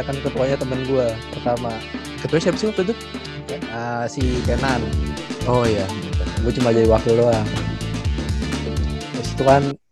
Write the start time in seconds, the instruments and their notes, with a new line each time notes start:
Already playing: fingered electric bass D2, analog synth pad D3 D4 F4 A4 A5, distorted electric guitar A3, downlifter
0.13 distorted electric guitar D3, closed hi-hat, ride
0.26 distorted electric guitar D3, snare, closed hi-hat
0.37 distorted electric guitar D3, analog synth pad G4, closed hi-hat, ride
0.50 snare
0.61 closed hi-hat, open hi-hat
0.74 distorted electric guitar D4, snare, closed hi-hat
0.85 distorted electric guitar A3, closed hi-hat, ride
0.98 synth stab A3 D4 F4 A4
1.09 closed hi-hat, ride
1.22 closed hi-hat
1.33 distorted electric guitar D3, closed hi-hat, ride
1.46 snare
1.57 distorted electric guitar F3, closed hi-hat, ride
1.70 distorted electric guitar D4, closed hi-hat
1.81 distorted electric guitar A3, closed hi-hat, ride
1.94 snare
2.05 distorted electric guitar D3, closed hi-hat, ride
2.18 distorted electric guitar D3, closed hi-hat
2.29 distorted electric guitar D3, closed hi-hat, ride
2.42 snare
2.53 snare, closed hi-hat, ride
2.66 distorted electric guitar D4, closed hi-hat
2.77 distorted electric guitar A3, closed hi-hat, ride
3.01 closed hi-hat, ride
3.14 snare, closed hi-hat
3.25 distorted electric guitar D3, closed hi-hat, ride
3.39 ride
3.49 distorted electric guitar F3, synth stab A3 D4 F4 A4, closed hi-hat, ride
3.62 distorted electric guitar D4, snare, closed hi-hat
4.21 fingered electric bass D2, distorted electric guitar D3, analog synth pad D3 D4 F4 A4 A5, kick, closed hi-hat, crash, ride, high bongo
4.34 snare
4.45 kick, closed hi-hat, open hi-hat, high conga
4.57 distorted electric guitar D4, snare, closed hi-hat, high bongo, low conga
4.69 distorted electric guitar A3, snare, clap, closed hi-hat, ride
4.82 synth stab A3 D4 F4 A4, high bongo, high conga
4.93 kick, closed hi-hat, ride, low conga
5.06 closed hi-hat
5.17 distorted electric guitar D3, closed hi-hat, ride, high bongo
5.30 snare
5.41 fingered electric bass A1, distorted electric guitar F3, closed hi-hat, ride, high bongo
5.54 distorted electric guitar D4, muted fingered electric bass stroke, closed hi-hat
5.65 fingered electric bass F2, distorted electric guitar A3, snare, clap, closed hi-hat, ride
5.78 snare, high bongo
5.89 distorted electric guitar D3, synth stab A3 D4 F4 A4, closed hi-hat, ride
6.02 distorted electric guitar D3, closed hi-hat, high bongo
6.13 distorted electric guitar D3, kick, closed hi-hat, ride
6.27 snare
6.37 kick, closed hi-hat, ride, high bongo, high conga
6.50 distorted electric guitar D4, closed hi-hat, high conga, low conga
6.61 distorted electric guitar A3, snare, clap, closed hi-hat, ride, high bongo
6.74 synth stab A3 D4 F4 A4, high conga
6.85 kick, closed hi-hat, ride, low conga
6.98 snare, closed hi-hat, high bongo
7.09 distorted electric guitar D3, closed hi-hat, ride
7.22 ride, high bongo
7.33 fingered electric bass A1, distorted electric guitar F3, snare, closed hi-hat, ride
7.46 distorted electric guitar D4, snare, closed hi-hat
7.57 distorted electric guitar A3, clap, closed hi-hat, ride, high bongo
7.81 fingered electric bass A1, distorted electric guitar D3, closed hi-hat, ride, high bongo
7.94 distorted electric guitar D3, snare, closed hi-hat
8.05 fingered electric bass D2, distorted electric guitar D3, analog synth pad F5, kick, closed hi-hat, ride
8.18 snare, high bongo
8.29 kick, closed hi-hat, open hi-hat, high conga
8.42 distorted electric guitar D4, snare, closed hi-hat, high bongo, low conga
8.53 distorted electric guitar A3, snare, clap, closed hi-hat, ride
8.66 synth stab A3 D4 F4 A4, high conga
8.77 kick, closed hi-hat, ride, high bongo, low conga
8.90 closed hi-hat
9.01 distorted electric guitar D3, closed hi-hat, ride, high bongo
9.14 snare
9.25 fingered electric bass A1, distorted electric guitar F3, closed hi-hat, ride
9.38 distorted electric guitar D4, muted fingered electric bass stroke, closed hi-hat, high bongo
9.49 fingered electric bass F2, distorted electric guitar A3, snare, clap, closed hi-hat, ride
9.62 snare, high bongo